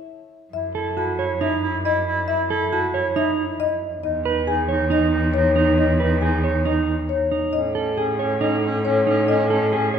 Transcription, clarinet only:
0.53 E4
0.75 E4
0.97 E4
1.19 E4
1.40 E4
1.62 E4
1.84 E4
2.06 E4
2.28 E4
2.50 E4
2.72 E4
2.94 E4
3.16 E4
3.37 E4
3.61 E4
4.04 D#4
4.25 D#4
4.48 D#4
4.70 D#4
4.92 D#4
5.13 D#4
5.36 D#4
5.57 D#4
5.79 D#4
6.02 D#4
6.23 D#4
6.45 D#4
6.67 D#4
6.89 D#4
7.12 D#4
7.55 C#4
7.77 C#4
7.97 C#4
8.20 C#4
8.42 C#4
8.65 C#4
8.86 C#4
9.09 C#4
9.31 C#4
9.52 C#4
9.73 C#4
9.95 C#4

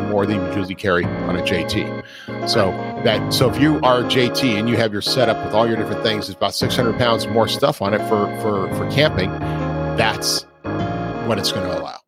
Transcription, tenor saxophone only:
Already playing: A#3
0.34 C#4
1.21 C4
1.37 C#4
2.42 F4
2.78 A#3
3.12 C4
4.03 C4
4.18 C#4
5.22 F4
5.59 A#3
5.91 C#4
6.81 C4
6.98 C#4
7.99 F4
8.37 A#3
8.71 C4
9.59 C4
9.74 C#4
10.79 F4
11.13 A#3
11.50 C#4

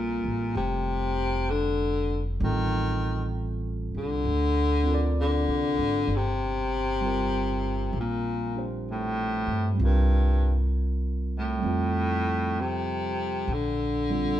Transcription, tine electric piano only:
Already playing: G3 C4 F4 A4
2.40 G3 C4 F4
2.45 A4
4.83 C4 F4
4.90 A#4 D5
7.01 G3 C4 F4
7.06 A#4
8.56 D4 G4 C5
9.74 G3 C4
9.81 F4 A#4
11.59 G3 C4
11.66 F4 A4
14.10 G3 C4 F4 A4

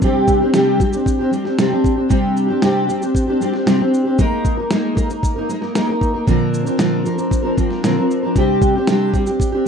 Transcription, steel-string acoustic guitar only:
0.02 C3 G3 C4 D4 G4
0.41 C4 D4 G4
0.53 C3 G3 C4 D4 G4
0.79 G3 C4 D4 G4
0.92 C4 D4 G4
1.19 C4 D4 G4
1.31 G3 C4 D4 G4
1.44 C4 D4 G4
1.58 C3 G3 C4 D4 G4
1.71 C4 D4 G4
1.96 C4 D4 G4
2.09 C3 G3 C4 D4 G4
2.48 C4 D4 G4
2.62 C3 G3 C4 D4 G4
2.87 G3 C4 D4 G4
3.01 C4 D4 G4
3.27 C4 D4 G4
3.40 G3 C4 D4 G4
3.53 C4 D4 G4
3.66 C3 G3 C4 D4 G4
3.78 C4 D4 G4
4.05 C4 D4 G4
4.18 G#3 A#3 D#4 A#4
4.57 A#3 D#4 A#4
4.70 G#3 A#3 D#4 A#4
4.95 G#3 A#3 D#4 A#4
5.10 A#3 D#4 A#4
5.36 A#3 D#4 A#4
5.49 G#3 A#3 D#4 A#4
5.61 A#3 D#4 A#4
5.75 G#3 A#3 D#4 A#4
5.89 A#3 D#4 A#4
6.14 A#3 D#4 A#4
6.27 A#2 D3 F3 C4 D4 A#4
6.65 F3 C4 D4 A#4
6.77 A#2 D3 F3 C4 D4 A#4
7.04 F3 C4 D4 A#4
7.16 F3 C4 D4 A#4
7.42 F3 C4 D4 A#4
7.56 F3 C4 D4 A#4
7.83 A#2 D3 F3 C4 D4 A#4
7.96 F3 C4 D4 A#4
8.23 F3 C4 D4 A#4
8.36 C3 G3 C4 D4 G4
8.75 C4 D4 G4
8.89 C3 G3 C4 D4 G4
9.14 G3 C4 D4 G4
9.27 C4 D4 G4
9.52 C4 D4 G4

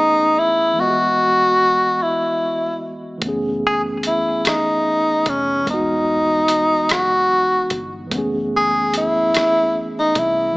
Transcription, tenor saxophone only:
Already playing: D#4
0.39 E4
0.80 F#4
2.03 E4
3.66 G#4
4.07 E4
4.47 D#4
5.29 C#4
5.71 D#4
6.92 F#4
8.57 G#4
8.97 E4
9.99 D#4
10.18 E4

